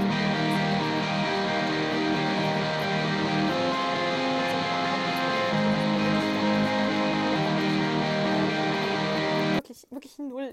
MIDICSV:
0, 0, Header, 1, 2, 480
1, 0, Start_track
1, 0, Tempo, 452489
1, 115, Time_signature, 4, 2, 24, 8
1, 10173, End_track
2, 0, Start_track
2, 0, Title_t, "Overdriven electric guitar"
2, 0, Program_c, 0, 29
2, 0, Note_on_c, 0, 67, 91
2, 104, Note_on_c, 0, 51, 97
2, 109, Note_off_c, 0, 67, 0
2, 114, Note_on_c, 0, 55, 107
2, 119, Note_on_c, 0, 58, 102
2, 120, Note_on_c, 0, 63, 117
2, 126, Note_on_c, 0, 67, 108
2, 339, Note_off_c, 0, 51, 0
2, 344, Note_on_c, 0, 51, 87
2, 346, Note_off_c, 0, 55, 0
2, 350, Note_on_c, 0, 55, 86
2, 351, Note_off_c, 0, 58, 0
2, 355, Note_on_c, 0, 58, 96
2, 357, Note_off_c, 0, 63, 0
2, 362, Note_on_c, 0, 63, 97
2, 363, Note_off_c, 0, 67, 0
2, 367, Note_on_c, 0, 67, 103
2, 577, Note_off_c, 0, 51, 0
2, 581, Note_on_c, 0, 51, 87
2, 584, Note_off_c, 0, 55, 0
2, 588, Note_on_c, 0, 55, 98
2, 590, Note_off_c, 0, 58, 0
2, 595, Note_on_c, 0, 58, 91
2, 596, Note_off_c, 0, 63, 0
2, 600, Note_on_c, 0, 63, 102
2, 604, Note_off_c, 0, 67, 0
2, 608, Note_on_c, 0, 67, 106
2, 813, Note_off_c, 0, 51, 0
2, 822, Note_off_c, 0, 55, 0
2, 825, Note_on_c, 0, 51, 89
2, 826, Note_off_c, 0, 58, 0
2, 834, Note_on_c, 0, 55, 95
2, 837, Note_off_c, 0, 63, 0
2, 839, Note_on_c, 0, 58, 91
2, 845, Note_off_c, 0, 67, 0
2, 849, Note_on_c, 0, 63, 92
2, 858, Note_on_c, 0, 67, 83
2, 1048, Note_off_c, 0, 51, 0
2, 1053, Note_off_c, 0, 55, 0
2, 1060, Note_off_c, 0, 58, 0
2, 1061, Note_on_c, 0, 51, 94
2, 1065, Note_on_c, 0, 55, 104
2, 1067, Note_off_c, 0, 63, 0
2, 1073, Note_on_c, 0, 58, 99
2, 1076, Note_off_c, 0, 67, 0
2, 1080, Note_on_c, 0, 63, 106
2, 1088, Note_on_c, 0, 67, 114
2, 1288, Note_off_c, 0, 51, 0
2, 1298, Note_off_c, 0, 55, 0
2, 1301, Note_on_c, 0, 51, 75
2, 1308, Note_off_c, 0, 58, 0
2, 1310, Note_off_c, 0, 63, 0
2, 1310, Note_on_c, 0, 55, 85
2, 1316, Note_off_c, 0, 67, 0
2, 1320, Note_on_c, 0, 58, 76
2, 1323, Note_on_c, 0, 63, 90
2, 1329, Note_on_c, 0, 67, 107
2, 1535, Note_off_c, 0, 51, 0
2, 1547, Note_off_c, 0, 55, 0
2, 1547, Note_on_c, 0, 51, 84
2, 1553, Note_off_c, 0, 58, 0
2, 1556, Note_off_c, 0, 63, 0
2, 1560, Note_on_c, 0, 55, 83
2, 1564, Note_off_c, 0, 67, 0
2, 1566, Note_on_c, 0, 58, 93
2, 1569, Note_on_c, 0, 63, 99
2, 1577, Note_on_c, 0, 67, 87
2, 1778, Note_off_c, 0, 51, 0
2, 1785, Note_off_c, 0, 55, 0
2, 1791, Note_on_c, 0, 51, 78
2, 1792, Note_off_c, 0, 58, 0
2, 1798, Note_off_c, 0, 63, 0
2, 1798, Note_on_c, 0, 55, 83
2, 1804, Note_on_c, 0, 58, 76
2, 1805, Note_off_c, 0, 67, 0
2, 1811, Note_on_c, 0, 63, 97
2, 1818, Note_on_c, 0, 67, 76
2, 2013, Note_off_c, 0, 51, 0
2, 2023, Note_off_c, 0, 55, 0
2, 2026, Note_on_c, 0, 51, 100
2, 2031, Note_off_c, 0, 58, 0
2, 2036, Note_on_c, 0, 55, 108
2, 2039, Note_off_c, 0, 67, 0
2, 2040, Note_off_c, 0, 63, 0
2, 2044, Note_on_c, 0, 58, 110
2, 2052, Note_on_c, 0, 67, 120
2, 2053, Note_on_c, 0, 63, 109
2, 2263, Note_off_c, 0, 51, 0
2, 2271, Note_off_c, 0, 55, 0
2, 2275, Note_off_c, 0, 58, 0
2, 2275, Note_on_c, 0, 51, 88
2, 2282, Note_off_c, 0, 63, 0
2, 2283, Note_on_c, 0, 55, 84
2, 2287, Note_off_c, 0, 67, 0
2, 2288, Note_on_c, 0, 58, 101
2, 2295, Note_on_c, 0, 63, 98
2, 2300, Note_on_c, 0, 67, 106
2, 2497, Note_off_c, 0, 51, 0
2, 2504, Note_off_c, 0, 55, 0
2, 2509, Note_off_c, 0, 58, 0
2, 2510, Note_on_c, 0, 51, 97
2, 2517, Note_off_c, 0, 63, 0
2, 2517, Note_on_c, 0, 55, 108
2, 2520, Note_off_c, 0, 67, 0
2, 2522, Note_on_c, 0, 58, 103
2, 2529, Note_on_c, 0, 63, 107
2, 2533, Note_on_c, 0, 67, 102
2, 2741, Note_off_c, 0, 51, 0
2, 2747, Note_off_c, 0, 55, 0
2, 2753, Note_off_c, 0, 58, 0
2, 2754, Note_on_c, 0, 51, 94
2, 2760, Note_off_c, 0, 63, 0
2, 2760, Note_on_c, 0, 55, 96
2, 2764, Note_off_c, 0, 67, 0
2, 2766, Note_on_c, 0, 58, 97
2, 2773, Note_on_c, 0, 63, 92
2, 2777, Note_on_c, 0, 67, 96
2, 2975, Note_off_c, 0, 51, 0
2, 2980, Note_off_c, 0, 55, 0
2, 2987, Note_on_c, 0, 51, 95
2, 2991, Note_off_c, 0, 58, 0
2, 2992, Note_on_c, 0, 55, 108
2, 2997, Note_off_c, 0, 63, 0
2, 2999, Note_off_c, 0, 67, 0
2, 3004, Note_on_c, 0, 58, 105
2, 3009, Note_on_c, 0, 63, 93
2, 3012, Note_on_c, 0, 67, 104
2, 3213, Note_off_c, 0, 51, 0
2, 3217, Note_off_c, 0, 55, 0
2, 3223, Note_off_c, 0, 58, 0
2, 3225, Note_on_c, 0, 51, 83
2, 3230, Note_on_c, 0, 55, 81
2, 3232, Note_off_c, 0, 63, 0
2, 3235, Note_off_c, 0, 67, 0
2, 3236, Note_on_c, 0, 58, 79
2, 3245, Note_on_c, 0, 63, 95
2, 3248, Note_on_c, 0, 67, 96
2, 3446, Note_off_c, 0, 51, 0
2, 3454, Note_off_c, 0, 55, 0
2, 3457, Note_off_c, 0, 58, 0
2, 3459, Note_on_c, 0, 51, 85
2, 3466, Note_off_c, 0, 63, 0
2, 3467, Note_on_c, 0, 55, 83
2, 3468, Note_off_c, 0, 67, 0
2, 3469, Note_on_c, 0, 58, 83
2, 3479, Note_on_c, 0, 63, 95
2, 3481, Note_on_c, 0, 67, 88
2, 3693, Note_off_c, 0, 51, 0
2, 3697, Note_off_c, 0, 55, 0
2, 3698, Note_off_c, 0, 58, 0
2, 3702, Note_on_c, 0, 53, 93
2, 3703, Note_off_c, 0, 63, 0
2, 3704, Note_off_c, 0, 67, 0
2, 3711, Note_on_c, 0, 60, 109
2, 3720, Note_on_c, 0, 65, 107
2, 3724, Note_on_c, 0, 68, 106
2, 3927, Note_off_c, 0, 53, 0
2, 3936, Note_off_c, 0, 65, 0
2, 3940, Note_on_c, 0, 53, 106
2, 3941, Note_off_c, 0, 60, 0
2, 3945, Note_on_c, 0, 60, 107
2, 3948, Note_on_c, 0, 65, 115
2, 3950, Note_off_c, 0, 68, 0
2, 3955, Note_on_c, 0, 68, 106
2, 4156, Note_off_c, 0, 53, 0
2, 4169, Note_on_c, 0, 53, 100
2, 4172, Note_off_c, 0, 65, 0
2, 4175, Note_off_c, 0, 60, 0
2, 4179, Note_on_c, 0, 60, 89
2, 4184, Note_on_c, 0, 65, 90
2, 4186, Note_off_c, 0, 68, 0
2, 4190, Note_on_c, 0, 68, 107
2, 4395, Note_off_c, 0, 53, 0
2, 4407, Note_off_c, 0, 65, 0
2, 4408, Note_on_c, 0, 53, 103
2, 4413, Note_off_c, 0, 60, 0
2, 4417, Note_on_c, 0, 60, 102
2, 4420, Note_on_c, 0, 65, 88
2, 4425, Note_off_c, 0, 68, 0
2, 4429, Note_on_c, 0, 68, 104
2, 4633, Note_off_c, 0, 53, 0
2, 4646, Note_on_c, 0, 53, 84
2, 4650, Note_off_c, 0, 65, 0
2, 4656, Note_off_c, 0, 60, 0
2, 4660, Note_on_c, 0, 60, 102
2, 4662, Note_off_c, 0, 68, 0
2, 4663, Note_on_c, 0, 65, 102
2, 4666, Note_on_c, 0, 68, 97
2, 4872, Note_off_c, 0, 53, 0
2, 4880, Note_off_c, 0, 60, 0
2, 4885, Note_on_c, 0, 53, 96
2, 4886, Note_off_c, 0, 65, 0
2, 4892, Note_on_c, 0, 60, 104
2, 4894, Note_off_c, 0, 68, 0
2, 4899, Note_on_c, 0, 65, 92
2, 4907, Note_on_c, 0, 68, 97
2, 5119, Note_off_c, 0, 53, 0
2, 5128, Note_off_c, 0, 60, 0
2, 5129, Note_off_c, 0, 65, 0
2, 5132, Note_on_c, 0, 53, 80
2, 5140, Note_off_c, 0, 68, 0
2, 5141, Note_on_c, 0, 60, 92
2, 5142, Note_on_c, 0, 65, 94
2, 5153, Note_on_c, 0, 68, 90
2, 5356, Note_off_c, 0, 53, 0
2, 5361, Note_off_c, 0, 60, 0
2, 5369, Note_on_c, 0, 53, 96
2, 5370, Note_off_c, 0, 65, 0
2, 5374, Note_on_c, 0, 60, 99
2, 5376, Note_off_c, 0, 68, 0
2, 5382, Note_on_c, 0, 65, 90
2, 5389, Note_on_c, 0, 68, 87
2, 5599, Note_off_c, 0, 53, 0
2, 5605, Note_off_c, 0, 60, 0
2, 5611, Note_off_c, 0, 65, 0
2, 5612, Note_on_c, 0, 53, 85
2, 5618, Note_on_c, 0, 60, 92
2, 5623, Note_off_c, 0, 68, 0
2, 5624, Note_on_c, 0, 65, 91
2, 5635, Note_on_c, 0, 68, 86
2, 5846, Note_on_c, 0, 44, 101
2, 5849, Note_off_c, 0, 53, 0
2, 5852, Note_off_c, 0, 60, 0
2, 5853, Note_on_c, 0, 51, 112
2, 5855, Note_off_c, 0, 65, 0
2, 5860, Note_off_c, 0, 68, 0
2, 5862, Note_on_c, 0, 56, 100
2, 5866, Note_on_c, 0, 60, 108
2, 5872, Note_on_c, 0, 63, 105
2, 5876, Note_on_c, 0, 68, 113
2, 6072, Note_off_c, 0, 44, 0
2, 6081, Note_off_c, 0, 51, 0
2, 6085, Note_on_c, 0, 44, 93
2, 6087, Note_off_c, 0, 56, 0
2, 6088, Note_off_c, 0, 60, 0
2, 6094, Note_on_c, 0, 51, 102
2, 6099, Note_off_c, 0, 68, 0
2, 6099, Note_on_c, 0, 56, 99
2, 6101, Note_on_c, 0, 60, 99
2, 6107, Note_off_c, 0, 63, 0
2, 6111, Note_on_c, 0, 63, 106
2, 6112, Note_on_c, 0, 68, 97
2, 6308, Note_off_c, 0, 44, 0
2, 6315, Note_off_c, 0, 51, 0
2, 6321, Note_on_c, 0, 44, 97
2, 6323, Note_off_c, 0, 56, 0
2, 6328, Note_on_c, 0, 51, 94
2, 6329, Note_off_c, 0, 60, 0
2, 6336, Note_on_c, 0, 56, 100
2, 6337, Note_off_c, 0, 68, 0
2, 6341, Note_off_c, 0, 63, 0
2, 6342, Note_on_c, 0, 60, 91
2, 6345, Note_on_c, 0, 63, 96
2, 6350, Note_on_c, 0, 68, 104
2, 6557, Note_off_c, 0, 44, 0
2, 6566, Note_off_c, 0, 51, 0
2, 6568, Note_off_c, 0, 56, 0
2, 6569, Note_on_c, 0, 44, 75
2, 6571, Note_off_c, 0, 60, 0
2, 6579, Note_on_c, 0, 51, 102
2, 6581, Note_on_c, 0, 56, 97
2, 6584, Note_on_c, 0, 60, 86
2, 6587, Note_off_c, 0, 68, 0
2, 6589, Note_off_c, 0, 63, 0
2, 6594, Note_on_c, 0, 63, 94
2, 6599, Note_on_c, 0, 68, 98
2, 6793, Note_off_c, 0, 44, 0
2, 6797, Note_off_c, 0, 51, 0
2, 6803, Note_off_c, 0, 56, 0
2, 6806, Note_on_c, 0, 44, 92
2, 6810, Note_on_c, 0, 51, 87
2, 6811, Note_off_c, 0, 60, 0
2, 6816, Note_on_c, 0, 56, 98
2, 6821, Note_off_c, 0, 63, 0
2, 6824, Note_on_c, 0, 60, 106
2, 6825, Note_off_c, 0, 68, 0
2, 6825, Note_on_c, 0, 63, 109
2, 6837, Note_on_c, 0, 68, 114
2, 7036, Note_off_c, 0, 44, 0
2, 7043, Note_off_c, 0, 51, 0
2, 7049, Note_on_c, 0, 44, 85
2, 7050, Note_off_c, 0, 56, 0
2, 7054, Note_off_c, 0, 60, 0
2, 7056, Note_on_c, 0, 51, 81
2, 7063, Note_on_c, 0, 56, 88
2, 7067, Note_off_c, 0, 63, 0
2, 7067, Note_on_c, 0, 60, 88
2, 7069, Note_off_c, 0, 68, 0
2, 7072, Note_on_c, 0, 63, 104
2, 7082, Note_on_c, 0, 68, 98
2, 7293, Note_off_c, 0, 44, 0
2, 7298, Note_off_c, 0, 51, 0
2, 7303, Note_off_c, 0, 56, 0
2, 7306, Note_on_c, 0, 44, 85
2, 7311, Note_on_c, 0, 51, 86
2, 7312, Note_off_c, 0, 60, 0
2, 7316, Note_on_c, 0, 56, 96
2, 7321, Note_off_c, 0, 68, 0
2, 7325, Note_on_c, 0, 60, 95
2, 7326, Note_off_c, 0, 63, 0
2, 7330, Note_on_c, 0, 63, 90
2, 7333, Note_on_c, 0, 68, 100
2, 7528, Note_off_c, 0, 44, 0
2, 7534, Note_off_c, 0, 51, 0
2, 7541, Note_on_c, 0, 44, 72
2, 7542, Note_off_c, 0, 56, 0
2, 7545, Note_off_c, 0, 60, 0
2, 7547, Note_on_c, 0, 51, 84
2, 7555, Note_on_c, 0, 56, 74
2, 7558, Note_off_c, 0, 68, 0
2, 7558, Note_on_c, 0, 60, 87
2, 7563, Note_off_c, 0, 63, 0
2, 7567, Note_on_c, 0, 63, 82
2, 7571, Note_on_c, 0, 68, 95
2, 7773, Note_off_c, 0, 44, 0
2, 7776, Note_off_c, 0, 51, 0
2, 7780, Note_off_c, 0, 56, 0
2, 7781, Note_off_c, 0, 60, 0
2, 7788, Note_off_c, 0, 68, 0
2, 7788, Note_on_c, 0, 51, 106
2, 7793, Note_on_c, 0, 55, 99
2, 7799, Note_on_c, 0, 58, 114
2, 7803, Note_off_c, 0, 63, 0
2, 7807, Note_on_c, 0, 63, 116
2, 7812, Note_on_c, 0, 67, 97
2, 8014, Note_off_c, 0, 51, 0
2, 8019, Note_on_c, 0, 51, 85
2, 8025, Note_off_c, 0, 55, 0
2, 8029, Note_on_c, 0, 55, 84
2, 8030, Note_off_c, 0, 58, 0
2, 8034, Note_on_c, 0, 58, 99
2, 8035, Note_off_c, 0, 63, 0
2, 8039, Note_on_c, 0, 63, 101
2, 8044, Note_off_c, 0, 67, 0
2, 8048, Note_on_c, 0, 67, 102
2, 8259, Note_off_c, 0, 51, 0
2, 8264, Note_on_c, 0, 51, 94
2, 8265, Note_off_c, 0, 55, 0
2, 8270, Note_on_c, 0, 55, 96
2, 8275, Note_off_c, 0, 58, 0
2, 8277, Note_off_c, 0, 63, 0
2, 8279, Note_on_c, 0, 58, 108
2, 8281, Note_on_c, 0, 63, 99
2, 8284, Note_off_c, 0, 67, 0
2, 8288, Note_on_c, 0, 67, 100
2, 8489, Note_off_c, 0, 51, 0
2, 8499, Note_off_c, 0, 55, 0
2, 8502, Note_on_c, 0, 51, 88
2, 8507, Note_off_c, 0, 58, 0
2, 8511, Note_on_c, 0, 55, 85
2, 8513, Note_off_c, 0, 67, 0
2, 8514, Note_off_c, 0, 63, 0
2, 8520, Note_on_c, 0, 58, 88
2, 8526, Note_on_c, 0, 67, 93
2, 8527, Note_on_c, 0, 63, 100
2, 8724, Note_off_c, 0, 51, 0
2, 8733, Note_off_c, 0, 55, 0
2, 8737, Note_on_c, 0, 51, 94
2, 8738, Note_off_c, 0, 58, 0
2, 8746, Note_on_c, 0, 55, 104
2, 8747, Note_off_c, 0, 63, 0
2, 8751, Note_on_c, 0, 58, 110
2, 8752, Note_off_c, 0, 67, 0
2, 8760, Note_on_c, 0, 63, 108
2, 8765, Note_on_c, 0, 67, 101
2, 8974, Note_off_c, 0, 51, 0
2, 8984, Note_off_c, 0, 55, 0
2, 8986, Note_on_c, 0, 51, 80
2, 8990, Note_off_c, 0, 58, 0
2, 8990, Note_off_c, 0, 63, 0
2, 8997, Note_off_c, 0, 67, 0
2, 8997, Note_on_c, 0, 55, 93
2, 9002, Note_on_c, 0, 63, 98
2, 9003, Note_on_c, 0, 58, 94
2, 9009, Note_on_c, 0, 67, 100
2, 9224, Note_off_c, 0, 51, 0
2, 9232, Note_off_c, 0, 55, 0
2, 9236, Note_on_c, 0, 51, 80
2, 9238, Note_off_c, 0, 58, 0
2, 9243, Note_off_c, 0, 63, 0
2, 9245, Note_on_c, 0, 55, 84
2, 9248, Note_off_c, 0, 67, 0
2, 9250, Note_on_c, 0, 58, 83
2, 9256, Note_on_c, 0, 63, 98
2, 9261, Note_on_c, 0, 67, 105
2, 9461, Note_off_c, 0, 51, 0
2, 9469, Note_off_c, 0, 55, 0
2, 9474, Note_on_c, 0, 51, 85
2, 9476, Note_off_c, 0, 58, 0
2, 9479, Note_off_c, 0, 63, 0
2, 9482, Note_on_c, 0, 55, 86
2, 9484, Note_off_c, 0, 67, 0
2, 9489, Note_on_c, 0, 58, 81
2, 9492, Note_on_c, 0, 63, 82
2, 9497, Note_on_c, 0, 67, 86
2, 9694, Note_off_c, 0, 51, 0
2, 9703, Note_off_c, 0, 55, 0
2, 9707, Note_on_c, 0, 51, 102
2, 9710, Note_off_c, 0, 58, 0
2, 9711, Note_off_c, 0, 63, 0
2, 9715, Note_on_c, 0, 55, 93
2, 9719, Note_off_c, 0, 67, 0
2, 9722, Note_on_c, 0, 58, 104
2, 9723, Note_on_c, 0, 63, 117
2, 9732, Note_on_c, 0, 67, 119
2, 9933, Note_off_c, 0, 51, 0
2, 9946, Note_off_c, 0, 55, 0
2, 9946, Note_on_c, 0, 51, 85
2, 9952, Note_off_c, 0, 58, 0
2, 9954, Note_off_c, 0, 63, 0
2, 9959, Note_on_c, 0, 55, 101
2, 9962, Note_off_c, 0, 67, 0
2, 9965, Note_on_c, 0, 58, 95
2, 9967, Note_on_c, 0, 63, 106
2, 9974, Note_on_c, 0, 67, 99
2, 10173, Note_off_c, 0, 51, 0
2, 10173, Note_off_c, 0, 55, 0
2, 10173, Note_off_c, 0, 58, 0
2, 10173, Note_off_c, 0, 63, 0
2, 10173, Note_off_c, 0, 67, 0
2, 10173, End_track
0, 0, End_of_file